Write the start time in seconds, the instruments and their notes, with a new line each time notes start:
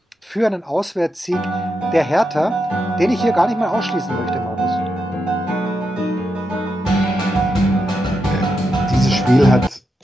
1.32 nylon-string guitar G2 F#3 B3 D4, cavaquinho D4 G4 B4 F#5
1.50 cavaquinho G4 B4 F#5
1.66 muted cavaquinho stroke
1.81 nylon-string guitar B3 D4, cavaquinho G4 B4 F#5
2.01 nylon-string guitar D3
2.19 cavaquinho G4 B4 F#5
2.34 nylon-string guitar F#3 B3 D4, muted cavaquinho stroke
2.50 cavaquinho G4 B4 F#5
2.70 nylon-string guitar G2 F#3 B3 D4, cavaquinho D4 G4 B4 F#5
2.89 cavaquinho G4 B4 F#5
3.03 cavaquinho D4 G4 B4 F#5
3.19 nylon-string guitar B3 D4, cavaquinho G4 B4 F#5
3.40 nylon-string guitar D3
3.58 cavaquinho G4 B4 F#5
3.73 nylon-string guitar F#3 B3 D4, cavaquinho D4 G4 B4 F#5
3.88 cavaquinho G4 B4 F#5
4.08 nylon-string guitar F#2 E3 A3 C4, cavaquinho E4 A4 C5 F#5
4.27 cavaquinho A4 C5 F#5
4.42 muted cavaquinho stroke
4.58 nylon-string guitar E3 A3 C4, cavaquinho A4 C5 F#5
4.79 nylon-string guitar F#2
4.96 cavaquinho A4 C5 F#5
5.12 nylon-string guitar E3 A3 C4, muted cavaquinho stroke
5.27 cavaquinho A4 C5 F#5
5.47 nylon-string guitar B2 F#3 A3 D#4, cavaquinho D#4 A4 B4 D#5
5.65 cavaquinho A4 B4 D#5
5.81 cavaquinho D#4 A4 B4 D#5
5.96 nylon-string guitar F#3 A3 D#4, cavaquinho A4 B4 D#5
6.17 nylon-string guitar F#2
6.35 cavaquinho A4 B4 D#5
6.49 nylon-string guitar F#3 A3 D#4, cavaquinho D#4 A4 B4 D#5
6.65 cavaquinho A4 B4 D#5
6.85 nylon-string guitar G2 F#3 B3 D4, cavaquinho D4 G4 B4 F#5, kick, cross-stick, crash
7.03 cavaquinho G4 B4 F#5
7.18 nylon-string guitar F#3 B3 D4, cavaquinho D4 G4 B4 F#5, cross-stick, closed hi-hat
7.34 cavaquinho G4 B4 F#5, kick, closed hi-hat
7.55 nylon-string guitar G2 D3, kick, cross-stick, closed hi-hat
7.72 nylon-string guitar F#3 B3 D4, cavaquinho G4 B4 F#5
7.87 cavaquinho D4 G4 B4 F#5, cross-stick, closed hi-hat
8.03 nylon-string guitar F#3 B3 D4, muted cavaquinho stroke, kick, cross-stick
8.23 nylon-string guitar G2 D3 F#3 B3 D4, cavaquinho D4 G4 B4 F#5, kick, closed hi-hat
8.41 cavaquinho G4 B4 F#5, cross-stick
8.56 nylon-string guitar F#3 B3 D4, muted cavaquinho stroke, closed hi-hat
8.72 cavaquinho G4 B4 F#5, kick, cross-stick
8.93 nylon-string guitar G2 D3, kick, closed hi-hat
9.10 nylon-string guitar F#3 B3 D4, cavaquinho G4 B4 F#5, cross-stick
9.25 cavaquinho D4 G4 B4 F#5, closed hi-hat
9.39 nylon-string guitar G2 E3 A3, cavaquinho G4 B4 F#5, kick, cross-stick, closed hi-hat
9.43 nylon-string guitar C4
9.61 nylon-string guitar F#2, cavaquinho E4 A4 C5 F#5, kick, cross-stick, closed hi-hat